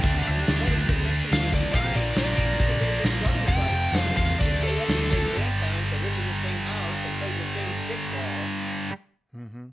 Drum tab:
HH |o---o---o---o---|o---o---o---o---|o---o---o---o---|----------------|
SD |---oo-------o---|----o-------o---|----o-------o---|----------------|
BD |o-----o-o-----o-|o-----o-o-----o-|o-----o-o-----o-|----------------|

HH |----------------|
SD |----------------|
BD |----------------|